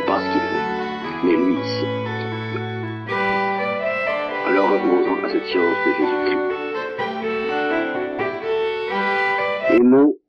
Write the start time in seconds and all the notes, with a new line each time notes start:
0.06 F#2 C#4 A4 A5
0.55 D2 F#4 B5
0.79 F#4
1.04 E2 E4 G#4 D6
1.30 B4
1.55 A2 C#4 B4 C#6
2.06 F#4 A4 C#6
2.32 E4
2.58 F#4
2.83 E4
3.08 G3 G4 B4 D6
3.58 B4 D5
3.82 C5 E5
4.06 D3 A4 D5 C6
4.31 G4 B4
4.56 G3 B5
4.80 D4 F#4
5.05 D4 G4
5.29 F#4 A4
5.53 G4 B4
6.02 D4 F#4 A5
6.50 F#4 A4
6.74 A4 C5
6.98 A3 G4 B4 G5
7.22 F#4 A4
7.47 D4 F#5
7.71 C4 E4
7.94 D4 F#4
8.18 E4 G4
8.42 F#4 A4
8.90 G3 G4 B4 G5
9.38 B4 D5
9.63 C5 E5